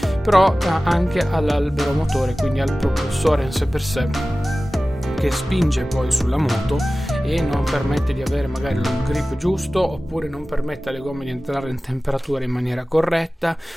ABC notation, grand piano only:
X:1
M:4/4
L:1/16
Q:1/4=102
K:Dm
V:1 name="Grand piano"
[B,DFG]2 [B,DFG]4 z [B,DFB]6 z3 | z2 [B,DFG] [B,DFG]6 z3 [B,DFB]3 z | [A,CEG]2 [A,CEG]4 z [A,CEG]6 z3 | z2 [A,CEG] [A,CEG]6 z3 [A,CEA]3 z |
[F,DE]16 |]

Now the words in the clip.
però eh, anche all'albero motore quindi al propulsore in sé per sé che spinge poi sulla moto e non permette di avere magari il grip giusto oppure non permette alle gomme di entrare in temperatura in maniera corretta